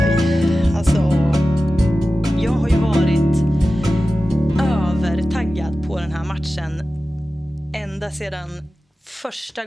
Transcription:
Already playing: A1 A2 G3 C#4 E4 C#5
0.17 E2, cross-stick, closed hi-hat
0.41 G3 C#4 E4, closed hi-hat
0.64 kick, closed hi-hat
0.86 D2 D3 F#3 C#4 E4, kick, cross-stick, closed hi-hat
1.10 F#3 C#4 E4, closed hi-hat
1.33 F#3 C#4 E4, cross-stick, closed hi-hat
1.56 closed hi-hat
1.78 A1 A2, kick, closed hi-hat
2.01 A1, closed hi-hat
2.24 F#3 C#4 E4, cross-stick, closed hi-hat
2.47 D2, closed hi-hat
2.69 D2 D3 F#3 C#4 E4, kick, closed hi-hat
2.93 F#3 C#4 E4, cross-stick, closed hi-hat
3.15 closed hi-hat
3.38 closed hi-hat
3.60 A1 A2, kick, closed hi-hat
3.84 A1 F#3 C#4 E4, cross-stick, closed hi-hat
4.08 closed hi-hat
4.30 D2, closed hi-hat
4.49 D2 D3
4.55 F#3
4.60 C#4
4.65 E4

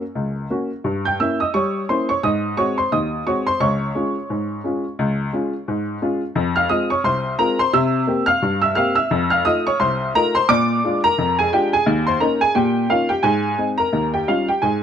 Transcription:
Already playing: A#4 A#5
0.15 C#2
0.50 A#3 C#4 F#4
0.84 G2
1.05 G5 G6
1.20 A#3 C#4 E4 E5 E6
1.40 D#5 D#6
1.54 G3 C#5 C#6
1.89 A#3 C#4 E4 C5 C6
2.09 C#5 C#6
2.23 G#2 D#5 D#6
2.57 G#3 C4 F#4 C#5 C#6
2.78 C5 C6
2.92 D#2 D#5 D#6
3.27 G#3 C4 F#4 C#5 C#6
3.47 C5 C6
3.60 C#2 C#5 C#6
3.95 G#3 C#4 F4
4.30 G#2
4.64 G#3 C#4 F4
4.99 C#2
5.33 G#3 C#4 F4
5.68 G#2
6.02 G#3 C#4 F4
6.35 F2
6.56 F5 F6
6.69 G#3 C4 F4 D#5 D#6
6.90 C#5 C#6
7.04 C2 C5 C6
7.39 G#3 C4 F4 A#4 A#5
7.59 C5 C6
7.73 C3 E5 E6
8.07 A#3 C4 G4
8.26 F5 F6
8.42 G2
8.62 E5 E6
8.75 A#3 C4 G4 F5 F6
8.95 E5 E6
9.11 F2
9.30 F5 F6
9.45 A3 D#4 F4 D#5 D#6
9.67 C#5 C#6
9.80 C2 C5 C6
10.15 A3 D#4 F4 A#4 A#5
10.35 C5 C6
10.49 A#2 D5 D6
10.84 G#3 D4 F4
11.04 A#4 A#5
11.18 F2
11.39 G#4 G#5
11.53 G#3 D4 F4 G4 G5
11.73 G#4 G#5
11.86 D#2
12.07 C5 C6
12.20 A#3 C#4 D#4 A#4 A#5
12.41 G#4 G#5
12.55 A#2 G4 G5
12.90 A#3 C#4 D#4 F4 F5
13.09 G4 G5
13.23 G#2 G#4 G#5
13.58 G#3 C4 D#4
13.78 A#4 A#5
13.93 D#2
14.14 G4 G5
14.28 G3 C#4 D#4 F4 F5
14.48 G4 G5
14.62 G#2 G#4 G#5

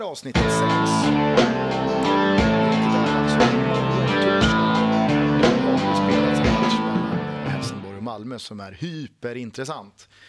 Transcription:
0.34 A1 A2 E3 A3 C4 A4, kick, closed hi-hat, tambourine
0.69 closed hi-hat
0.85 tambourine
1.02 D2 D3, closed hi-hat
1.20 tambourine
1.36 C2 C3, snare, closed hi-hat, tambourine
1.71 closed hi-hat
1.87 tambourine
2.04 G2 G3, closed hi-hat
2.38 A1 A2, kick, closed hi-hat, tambourine
2.72 closed hi-hat
2.89 tambourine
3.05 D2 D3, closed hi-hat
3.23 tambourine
3.39 C2 C3, snare, closed hi-hat, tambourine
3.74 closed hi-hat
3.91 tambourine
4.06 G2 G3, closed hi-hat
4.41 A1 A2 B4, kick, closed hi-hat, tambourine
4.75 closed hi-hat
4.92 tambourine
5.08 D2 D3, closed hi-hat
5.26 tambourine
5.42 C2 C3, snare, closed hi-hat, tambourine
5.75 G1 G2, closed hi-hat
5.94 tambourine
6.09 D2 D3, closed hi-hat
6.43 A1 A2, kick, snare, tambourine
6.62 snare
6.79 tambourine
6.95 high tom
7.11 D2 D3, high tom
7.44 C2 C3, mid tom, tambourine
7.62 mid tom
7.78 G1 G2, tambourine
7.96 floor tom, tambourine
8.12 D2 D3, floor tom, tambourine
8.30 floor tom

